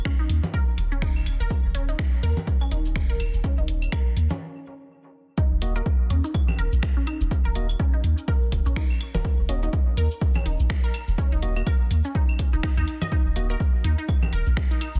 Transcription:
0.05 synth pluck C#4, finger snap, kick, cabasa
0.19 synth pluck D#4
0.29 sub bass D#2, closed hi-hat
0.43 low conga, cabasa
0.54 synth pluck A#4, kick, cabasa
0.78 sub bass D#1, closed hi-hat
0.92 synth pluck C#4, cabasa
1.02 synth pluck D#4, finger snap, kick, cabasa
1.16 sub bass F1, claves
1.26 sub bass D#1, closed hi-hat, cabasa, claves
1.40 sub bass D#1, synth pluck A#4, cabasa
1.50 kick, cabasa
1.65 sub bass D#1
1.75 sub bass D#1, synth pluck C#4, closed hi-hat
1.89 synth pluck D#4, cabasa
1.99 finger snap, kick, cabasa
2.23 sub bass D#2, synth pluck A#4, closed hi-hat
2.37 low conga, cabasa
2.47 kick, cabasa
2.61 synth pluck C#4, claves
2.71 sub bass D#1, synth pluck D#4, closed hi-hat
2.85 cabasa
2.96 finger snap, kick, cabasa
3.10 sub bass F1, synth pluck A#4
3.20 sub bass D#1, closed hi-hat, cabasa, claves
3.34 sub bass D#1, cabasa
3.44 synth pluck C#4, kick, cabasa
3.58 sub bass D#1, synth pluck D#4
3.68 sub bass D#1, closed hi-hat
3.82 cabasa, claves
3.92 synth pluck A#4, finger snap, kick, cabasa, claves
4.17 sub bass D#2, closed hi-hat, cabasa
4.31 synth pluck C#4, low conga, cabasa
5.38 synth pluck D#4, kick, cabasa
5.52 sub bass D#1
5.62 sub bass D#1, synth stab A#3 F#4 D#5, closed hi-hat
5.76 synth stab A#3 F#4 D#5, synth pluck A#4, cabasa
5.86 kick, cabasa
6.10 sub bass D#2, synth pluck C#4, closed hi-hat
6.24 synth pluck D#4, cabasa
6.34 kick, cabasa, claves
6.48 low conga, claves
6.58 sub bass D#1, synth pluck A#4, closed hi-hat
6.72 sub bass A#1, cabasa
6.83 finger snap, kick, cabasa
6.97 synth pluck C#4
7.07 synth pluck D#4, closed hi-hat, claves
7.21 sub bass D#1, cabasa
7.31 kick, cabasa
7.45 sub bass D#1, synth pluck A#4
7.55 sub bass D#1, synth stab A#3 F#4 D#5, closed hi-hat
7.69 cabasa, claves
7.80 synth pluck C#4, kick, cabasa
7.94 synth pluck D#4
8.04 sub bass D#2, closed hi-hat
8.18 cabasa
8.28 synth pluck A#4, kick, cabasa
8.52 sub bass D#1, kick, closed hi-hat
8.66 sub bass A#1, synth pluck C#4, cabasa
8.76 synth pluck D#4, finger snap, kick, cabasa
8.90 claves
9.01 closed hi-hat, claves
9.14 sub bass D#1, synth pluck A#4, low conga, cabasa
9.25 kick, cabasa
9.39 sub bass D#1
9.49 sub bass D#1, synth stab A#3 F#4 D#5, synth pluck C#4, closed hi-hat
9.63 synth stab A#3 F#4 D#5, synth pluck D#4, cabasa
9.73 kick, cabasa
9.97 sub bass D#2, synth pluck A#4, closed hi-hat
10.11 cabasa
10.21 kick, cabasa
10.35 synth pluck C#4, low conga, claves
10.46 sub bass D#1, synth pluck D#4, closed hi-hat
10.60 sub bass A#1, cabasa
10.70 finger snap, kick, cabasa
10.84 synth pluck A#4
10.94 closed hi-hat, claves
11.08 sub bass D#1, cabasa
11.18 synth pluck C#4, kick, cabasa
11.32 sub bass D#1, synth pluck D#4
11.42 sub bass D#1, synth stab A#3 F#4 D#5, closed hi-hat
11.56 synth stab A#3 F#4 D#5, cabasa, claves
11.67 synth pluck A#4, kick, cabasa, claves
11.91 sub bass D#2, closed hi-hat
12.05 synth pluck C#4, cabasa
12.15 synth pluck D#4, kick, cabasa
12.29 claves
12.39 kick, closed hi-hat
12.53 sub bass D#1, synth pluck D#4, cabasa
12.63 synth pluck D#4, finger snap, kick, cabasa
12.77 sub bass D#2, synth pluck D#4, claves
12.88 closed hi-hat
13.01 synth pluck D#5, low conga, cabasa, claves
13.12 synth pluck D#4, kick, cabasa
13.26 sub bass D#1
13.36 sub bass D#1, synth stab A#3 F#4 D#5, closed hi-hat
13.50 synth stab A#3 F#4 D#5, synth pluck A#4, cabasa
13.60 kick, cabasa
13.84 sub bass D#2, synth pluck D#4, closed hi-hat
13.98 synth pluck D#4, cabasa
14.09 kick, cabasa, claves
14.23 low conga, claves
14.33 sub bass D#1, synth pluck A#4, closed hi-hat
14.47 sub bass A#1, cabasa
14.57 finger snap, kick, cabasa
14.71 synth pluck D#4
14.81 synth pluck D#4, closed hi-hat, claves
14.95 sub bass D#1, cabasa

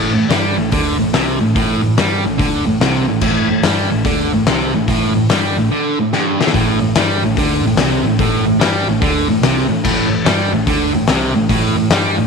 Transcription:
Already playing: picked electric bass A1, distorted electric guitar A2
0.15 picked electric bass A1, distorted electric guitar A2
0.29 picked electric bass G2, distorted electric guitar G3, snare, open hi-hat
0.57 picked electric bass A1, distorted electric guitar A2
0.72 picked electric bass D2, distorted electric guitar D3, kick, open hi-hat
0.99 picked electric bass A1, distorted electric guitar A2
1.13 picked electric bass C2, distorted electric guitar C3, snare, open hi-hat
1.40 picked electric bass A1, distorted electric guitar A2
1.55 picked electric bass A1, distorted electric guitar A2, kick, open hi-hat
1.83 picked electric bass A1, distorted electric guitar A2
1.98 picked electric bass G2, distorted electric guitar G3, snare, open hi-hat
2.24 picked electric bass A1, distorted electric guitar A2
2.38 picked electric bass D2, distorted electric guitar D3, kick, open hi-hat
2.66 picked electric bass A1, distorted electric guitar A2
2.81 picked electric bass C2, distorted electric guitar C3, snare, open hi-hat
2.96 snare
3.08 picked electric bass A1, distorted electric guitar A2
3.21 picked electric bass A1, distorted electric guitar A2, kick, crash
3.50 picked electric bass A1, distorted electric guitar A2
3.63 picked electric bass G2, distorted electric guitar G3, snare, open hi-hat
3.89 picked electric bass A1, distorted electric guitar A2
4.05 picked electric bass D2, distorted electric guitar D3, kick, open hi-hat
4.32 picked electric bass A1, distorted electric guitar A2
4.46 picked electric bass C2, distorted electric guitar C3, snare, open hi-hat
4.60 snare
4.74 picked electric bass A1, distorted electric guitar A2
4.88 picked electric bass A1, distorted electric guitar A2, kick, open hi-hat
5.15 picked electric bass A1, distorted electric guitar A2
5.29 picked electric bass G2, distorted electric guitar G3, snare, open hi-hat
5.57 picked electric bass A1, distorted electric guitar A2
5.71 distorted electric guitar D3
6.00 distorted electric guitar A2
6.13 distorted electric guitar G2, snare
6.39 distorted electric guitar D3, snare
6.47 snare
6.54 picked electric bass A1, distorted electric guitar A2, kick, open hi-hat
6.81 picked electric bass A1, distorted electric guitar A2
6.95 picked electric bass G2, distorted electric guitar G3, snare, open hi-hat
7.22 picked electric bass A1, distorted electric guitar A2
7.37 picked electric bass D2, distorted electric guitar D3, kick, open hi-hat
7.61 picked electric bass A1
7.66 distorted electric guitar A2
7.76 picked electric bass C2, snare, open hi-hat
7.80 distorted electric guitar C3
7.92 snare
8.03 picked electric bass A1, distorted electric guitar A2
8.19 picked electric bass A1, distorted electric guitar A2, kick, open hi-hat
8.46 picked electric bass A1, distorted electric guitar A2
8.60 picked electric bass G2, distorted electric guitar G3, snare, open hi-hat
8.87 picked electric bass A1, distorted electric guitar A2
9.02 picked electric bass D2, distorted electric guitar D3, kick, open hi-hat
9.29 picked electric bass A1, distorted electric guitar A2
9.42 picked electric bass C2, distorted electric guitar C3, snare, open hi-hat
9.58 snare
9.69 picked electric bass A1, distorted electric guitar A2
9.84 picked electric bass A1, distorted electric guitar A2, kick, crash
10.10 picked electric bass A1, distorted electric guitar A2
10.25 picked electric bass G2, distorted electric guitar G3, snare, open hi-hat
10.52 picked electric bass A1, distorted electric guitar A2
10.67 picked electric bass D2, distorted electric guitar D3, kick, open hi-hat
10.94 picked electric bass A1, distorted electric guitar A2
11.07 picked electric bass C2, distorted electric guitar C3, snare, open hi-hat
11.35 picked electric bass A1, distorted electric guitar A2
11.49 picked electric bass A1, distorted electric guitar A2, kick, open hi-hat
11.76 picked electric bass A1, distorted electric guitar A2
11.90 picked electric bass G2, distorted electric guitar G3, snare, open hi-hat
12.16 picked electric bass A1, distorted electric guitar A2

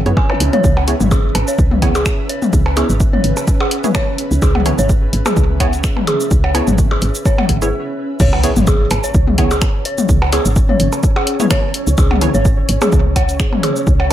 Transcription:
Already playing: ambient pad C#4 B4 E5
0.06 fm bass F#2, synth stab B3 E4 G#4 C#5, closed hi-hat
0.17 synth bell G#5, kick, percussion blips
0.30 synth bell C#5, percussion blips, zap
0.40 fm bass C#2, closed hi-hat
0.53 synth bell C#5, closed hi-hat, high tom
0.64 fm bass C#2, synth bell C#5, kick, shaker
0.77 percussion blips
0.88 synth stab B3 E4 G#4 C#5, closed hi-hat, shaker
1.00 fm bass G#1, high tom, shaker
1.11 synth bell G#4, kick, percussion blips, shaker
1.35 fm bass G#1, closed hi-hat, percussion blips
1.48 synth bell C#5, shaker
1.58 fm bass C#2, kick, shaker
1.71 high tom
1.82 synth stab B3 E4 G#4 C#5, kick, closed hi-hat, percussion blips
1.95 synth bell G#4, closed hi-hat, percussion blips, shaker
2.06 finger snap, kick, percussion blips, shaker
2.29 synth bell C#5, closed hi-hat
2.42 high tom, shaker
2.53 fm bass C#2, kick, shaker
2.66 percussion blips
2.77 synth stab B3 E4 G#4 C#5, synth bell G#4, closed hi-hat, percussion blips, shaker
2.89 fm bass G#1, shaker
3.00 kick, shaker
3.13 synth bell C#5, high tom
3.24 fm bass G#1, closed hi-hat
3.37 percussion blips, shaker
3.48 kick, shaker
3.60 synth bell G#4, percussion blips
3.71 closed hi-hat
3.84 synth stab B3 E4 G#4 C#5, closed hi-hat, high tom, shaker
3.95 synth bell C#5, finger snap, kick, percussion blips, shaker
4.18 closed hi-hat
4.31 fm bass C#2, shaker
4.42 fm bass C#2, synth bell G#4, kick, percussion blips, shaker
4.55 high tom, percussion blips
4.66 synth stab B3 E4 G#4 C#5, closed hi-hat, percussion blips, shaker
4.79 fm bass G#1, synth bell C#5, shaker
4.89 kick, shaker
5.13 fm bass G#1, closed hi-hat
5.26 synth bell G#4, high tom, percussion blips, shaker
5.37 fm bass C#2, kick, shaker
5.60 synth stab B3 E4 G#4 C#5, synth bell C#5, kick, closed hi-hat, percussion blips
5.73 closed hi-hat, shaker
5.84 finger snap, kick, shaker
5.97 high tom, percussion blips
6.07 synth bell G#4, closed hi-hat, percussion blips
6.20 shaker
6.31 fm bass C#2, kick, shaker
6.44 synth bell C#5, percussion blips
6.55 synth stab B3 E4 G#4 C#5, closed hi-hat, percussion blips, shaker
6.67 fm bass G#1, high tom, shaker
6.78 kick, shaker
6.91 synth bell G#4, percussion blips
7.02 fm bass G#1, closed hi-hat, shaker
7.15 shaker
7.25 synth bell C#5, kick, percussion blips, shaker
7.38 high tom, percussion blips
7.49 fm bass G#1, kick, closed hi-hat
7.62 synth stab B3 E4 G#4 C#5, synth bell G#4, closed hi-hat, shaker
8.20 fm bass C#2, ambient pad C#4, synth texture C#5, synth bell C#5, kick, crash, impact, shaker
8.33 percussion blips
8.44 synth stab B3 E4 G#4 C#5, closed hi-hat, shaker
8.56 fm bass G#1, high tom, shaker
8.67 synth bell G#4, kick, percussion blips, shaker
8.91 fm bass G#1, closed hi-hat, percussion blips, shaker
9.04 synth bell C#5, shaker
9.14 fm bass C#2, kick, shaker
9.27 high tom
9.38 synth stab B3 E4 G#4 C#5, kick, closed hi-hat, percussion blips
9.51 synth bell G#4, closed hi-hat, percussion blips, shaker
9.62 finger snap, kick, percussion blips, shaker
9.85 synth bell C#5, closed hi-hat
9.98 high tom, shaker
10.09 fm bass C#2, kick, shaker
10.22 percussion blips
10.32 synth stab B3 E4 G#4 C#5, synth bell G#4, closed hi-hat, percussion blips, shaker
10.45 fm bass G#1, shaker
10.56 kick, shaker
10.69 synth bell C#5, high tom
10.80 fm bass G#1, closed hi-hat, shaker
10.93 percussion blips, shaker
11.03 kick, shaker
11.16 synth bell G#4, percussion blips
11.27 closed hi-hat
11.40 synth stab B3 E4 G#4 C#5, closed hi-hat, high tom, shaker
11.51 synth bell C#5, finger snap, kick, percussion blips, shaker
11.74 closed hi-hat
11.87 fm bass C#2, shaker
11.98 fm bass C#2, synth bell G#4, kick, percussion blips, shaker
12.11 high tom, percussion blips
12.21 synth stab B3 E4 G#4 C#5, closed hi-hat, percussion blips, shaker
12.34 fm bass G#1, synth bell C#5, shaker
12.45 kick, shaker
12.69 fm bass G#1, closed hi-hat, shaker
12.82 synth bell G#4, high tom, percussion blips, shaker
12.92 fm bass C#2, kick, shaker
13.16 synth bell C#5, kick, closed hi-hat, percussion blips
13.29 closed hi-hat, shaker
13.40 finger snap, kick, shaker
13.53 high tom, percussion blips
13.63 synth bell G#4, closed hi-hat, percussion blips
13.76 shaker
13.87 fm bass C#2, kick, shaker
14.00 synth bell C#5, percussion blips

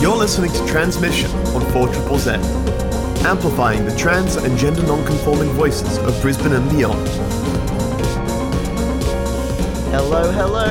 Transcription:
Already playing: fingered electric bass A#1, grand piano A#2 A#4 C#5, analog synth pad F3 A#3 C#4, violin section C5 C6
0.00 grand piano A#3 C#4 F4 A#4, kick, snare, hi-hat pedal, open hi-hat, tambourine
0.16 tambourine
0.28 grand piano A#3 C#4 F4 C#5, floor tom, hi-hat pedal, open hi-hat, tambourine
0.42 open hi-hat
0.54 grand piano A#3 C#4 F4 A#4, kick, hi-hat pedal, open hi-hat, tambourine
0.68 hi-hat pedal, tambourine
0.80 fingered electric bass A#1, grand piano A#3 C#4 F4 A#4, hi-hat pedal, open hi-hat, tambourine
0.95 open hi-hat
1.07 grand piano A#3 C#4 F4 A#4, kick, snare, hi-hat pedal, open hi-hat, tambourine
1.21 hi-hat pedal
1.33 grand piano A#3 C#4 F4 C#5, floor tom, hi-hat pedal, open hi-hat, tambourine
1.60 fingered electric bass F#1, analog synth pad F#3 A#3, grand piano A#3 C#4 F#4 A#4, violin section A#4 A#5, kick, hi-hat pedal, open hi-hat, tambourine
1.86 grand piano A#3 C#4 F#4 C5, floor tom, hi-hat pedal, open hi-hat, tambourine
2.13 grand piano A#3 C#4 F#4 A#4, kick, snare, hi-hat pedal, open hi-hat, tambourine
2.28 tambourine
2.40 grand piano A#3 C#4 F#4 C5, floor tom, hi-hat pedal, open hi-hat, tambourine
2.66 grand piano A#3 C#4 F#4 C5, kick, hi-hat pedal, open hi-hat, tambourine
2.82 tambourine
2.93 fingered electric bass F#1, grand piano A#3 C#4 F#4 A#4, violin section C5 C6, hi-hat pedal, open hi-hat, tambourine
3.19 grand piano A#3 C#4 F#4 G#4, kick, snare, hi-hat pedal, open hi-hat, tambourine
3.46 fingered electric bass F#1, grand piano A#3 C#4 F#4 A#4, floor tom, hi-hat pedal, open hi-hat, tambourine
3.61 tambourine
3.73 fingered electric bass F1, analog synth pad F3 G#3 C#4, grand piano C#4 F4 G#4 C#5, violin section C#5 C#6, kick, hi-hat pedal, open hi-hat, tambourine
3.99 grand piano C#4 F4 G#4 C#5, floor tom, hi-hat pedal, open hi-hat, tambourine
4.26 grand piano C#4 F4 G#4 D#5, kick, snare, hi-hat pedal, open hi-hat, tambourine
4.40 tambourine
4.53 grand piano C#4 F4 G#4 C#5, floor tom, hi-hat pedal, open hi-hat, tambourine
4.66 open hi-hat
4.80 grand piano C#4 F4 G#4 D#5, kick, hi-hat pedal, open hi-hat, tambourine
4.94 hi-hat pedal, tambourine
5.06 fingered electric bass F1, grand piano C#4 F4 G#4 C5, hi-hat pedal, open hi-hat, tambourine
5.20 open hi-hat
5.33 grand piano C#4 F4 G#4 C#5, kick, snare, hi-hat pedal, open hi-hat, tambourine
5.47 hi-hat pedal
5.60 grand piano C#4 F4 G#4 C#5, floor tom, hi-hat pedal, open hi-hat, tambourine
5.86 fingered electric bass G#1, grand piano G#2 C4 D#4 G#4 C5, analog synth pad D#3 C4, violin section D#5 D#6, kick, hi-hat pedal, open hi-hat, tambourine
6.12 grand piano C4 D#4 G#4 D#5, hi-hat pedal, open hi-hat, tambourine
6.39 grand piano C4 D#4 G#4 A#4, kick, snare, hi-hat pedal, open hi-hat, tambourine
6.54 tambourine
6.65 grand piano C4 D#4 G#4 D#5, floor tom, hi-hat pedal, open hi-hat, tambourine
6.92 grand piano C4 D#4 G#4 D#5, kick, hi-hat pedal, open hi-hat, tambourine
7.08 tambourine
7.18 fingered electric bass G#1, grand piano C4 D#4 G#4 A#4, violin section C5 C6, hi-hat pedal, open hi-hat, tambourine
7.34 tambourine
7.44 grand piano C4 D#4 G#4 A#4, kick, snare, hi-hat pedal, open hi-hat, tambourine
7.71 fingered electric bass G#1, grand piano C4 D#4 G#4 C5, floor tom, hi-hat pedal, open hi-hat, tambourine
7.88 tambourine
7.98 fingered electric bass A#1, grand piano A#2 C#4 F4 A#4 C#5, analog synth pad F3 A#3 C#4, violin section C#5 C#6, kick, hi-hat pedal, open hi-hat, tambourine
8.25 grand piano C#4 F4 A#4 C#5, floor tom, hi-hat pedal, open hi-hat, tambourine
8.52 grand piano C#4 F4 A#4 C#5, kick, snare, hi-hat pedal, open hi-hat, tambourine
8.66 tambourine
8.78 grand piano C#4 F4 A#4 C#5, floor tom, hi-hat pedal, open hi-hat, tambourine
8.92 open hi-hat
9.05 grand piano C#4 F4 A#4 C#5, kick, hi-hat pedal, open hi-hat, tambourine
9.19 hi-hat pedal, tambourine
9.32 fingered electric bass A#1, grand piano C#4 F4 A#4 C5, hi-hat pedal, open hi-hat, tambourine
9.45 tambourine
9.58 grand piano C#4 F4 A#4 C#5, kick, snare, hi-hat pedal, open hi-hat, tambourine
9.85 grand piano C#4 F4 A#4 D#5, floor tom, hi-hat pedal, open hi-hat, tambourine
9.99 tambourine
10.11 fingered electric bass F#1, analog synth pad F#3 A#3, grand piano C#4 F#4 A#4 C#5, kick, hi-hat pedal, open hi-hat
10.38 grand piano C#4 F#4 A#4 C#5, hi-hat pedal, open hi-hat
10.64 grand piano C#4 F#4 A#4 C#5, kick, snare, hi-hat pedal, open hi-hat

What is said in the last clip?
You're listening to Transmission on 4 Triple Z, amplifying the trans and gender non-conforming voices of Brisbane and beyond. Hello, hello,